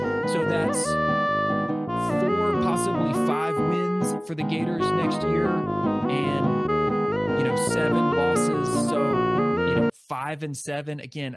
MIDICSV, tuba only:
0, 0, Header, 1, 2, 480
1, 0, Start_track
1, 0, Tempo, 413508
1, 485, Time_signature, 7, 3, 24, 8
1, 11493, End_track
2, 0, Start_track
2, 0, Title_t, "Tuba"
2, 0, Program_c, 0, 58
2, 0, Note_on_c, 0, 32, 90
2, 203, Note_off_c, 0, 32, 0
2, 485, Note_on_c, 0, 32, 108
2, 785, Note_off_c, 0, 32, 0
2, 983, Note_on_c, 0, 39, 87
2, 1284, Note_off_c, 0, 39, 0
2, 1485, Note_on_c, 0, 32, 79
2, 1898, Note_off_c, 0, 32, 0
2, 2165, Note_on_c, 0, 34, 90
2, 2468, Note_off_c, 0, 34, 0
2, 2673, Note_on_c, 0, 41, 80
2, 2973, Note_off_c, 0, 41, 0
2, 3160, Note_on_c, 0, 34, 77
2, 3576, Note_off_c, 0, 34, 0
2, 5536, Note_on_c, 0, 32, 88
2, 5836, Note_off_c, 0, 32, 0
2, 6039, Note_on_c, 0, 39, 86
2, 6338, Note_off_c, 0, 39, 0
2, 6524, Note_on_c, 0, 32, 88
2, 6938, Note_off_c, 0, 32, 0
2, 7221, Note_on_c, 0, 32, 108
2, 7519, Note_off_c, 0, 32, 0
2, 7702, Note_on_c, 0, 39, 90
2, 8005, Note_off_c, 0, 39, 0
2, 8209, Note_on_c, 0, 32, 89
2, 8620, Note_off_c, 0, 32, 0
2, 8890, Note_on_c, 0, 34, 112
2, 9190, Note_off_c, 0, 34, 0
2, 9398, Note_on_c, 0, 41, 88
2, 9694, Note_off_c, 0, 41, 0
2, 9887, Note_on_c, 0, 34, 84
2, 10297, Note_off_c, 0, 34, 0
2, 10563, Note_on_c, 0, 34, 103
2, 10863, Note_off_c, 0, 34, 0
2, 11054, Note_on_c, 0, 41, 89
2, 11355, Note_off_c, 0, 41, 0
2, 11493, End_track
0, 0, End_of_file